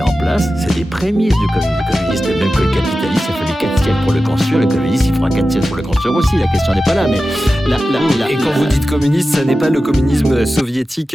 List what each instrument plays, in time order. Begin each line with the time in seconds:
Already playing: reed electric piano E3 F3 A3 C4, lead electric guitar F5
0.07 fingered electric bass D2, kick, closed hi-hat
0.38 reed electric piano E3 F3 A3 C4, closed hi-hat
0.69 snare, closed hi-hat
1.00 closed hi-hat
1.15 reed electric piano F3 A3 C4 G4
1.30 fingered electric bass A1, lead electric guitar C6, kick, closed hi-hat
1.49 lead electric guitar G5
1.61 lead electric guitar E5, closed hi-hat
1.80 lead electric guitar G5
1.92 lead electric guitar E5, snare, closed hi-hat
2.08 reed electric piano G3 B3 C4 E4, lead electric guitar C5
2.23 lead electric guitar A4, closed hi-hat
2.42 lead electric guitar C5
2.53 fingered electric bass C2, lead electric guitar A4, kick, closed hi-hat
2.73 lead electric guitar E4
2.84 reed electric piano G3 B3 C4 E4, lead electric guitar D#4, closed hi-hat
3.03 lead electric guitar D4
3.15 lead electric guitar E4, snare, closed hi-hat
3.35 lead electric guitar D#4
3.46 closed hi-hat
3.51 lead electric guitar D4
3.62 reed electric piano G3 C4 E4 B4
3.77 fingered electric bass G1, kick, closed hi-hat
3.82 lead electric guitar C4
4.08 fingered electric bass A2, closed hi-hat
4.39 snare, closed hi-hat
4.54 reed electric piano G3 C4 E4 B4
4.70 closed hi-hat
5.00 fingered electric bass A1, kick, closed hi-hat
5.30 reed electric piano G3 C4 E4 B4, closed hi-hat
5.62 snare, closed hi-hat
5.93 kick, closed hi-hat
5.97 lead electric guitar D6
6.08 reed electric piano G3 B3 C4 E4
6.24 fingered electric bass E1, lead electric guitar G#5, kick, closed hi-hat
6.43 lead electric guitar G5
6.55 lead electric guitar E5, closed hi-hat
6.74 lead electric guitar G5
6.85 lead electric guitar E5, snare, closed hi-hat
7.01 reed electric piano G#3 B3 D4 G4, lead electric guitar D#5
7.16 lead electric guitar D5, closed hi-hat
7.35 lead electric guitar G#4
7.47 fingered electric bass G#1, lead electric guitar D5, kick, closed hi-hat
7.66 lead electric guitar G#4
7.77 reed electric piano G#3 B3 D4 G4, lead electric guitar G4, closed hi-hat
7.97 lead electric guitar E4
8.09 lead electric guitar G4, snare, closed hi-hat
8.40 lead electric guitar D4, closed hi-hat
8.55 reed electric piano G#3 B3 D4 G4
8.70 fingered electric bass D2, kick, closed hi-hat
9.01 fingered electric bass D3, closed hi-hat
9.32 snare, closed hi-hat
9.47 reed electric piano A3 C4 E4 F4
9.63 closed hi-hat
9.94 fingered electric bass D2, kick, closed hi-hat
10.24 reed electric piano A3 C4 E4 G4, closed hi-hat
10.56 snare, closed hi-hat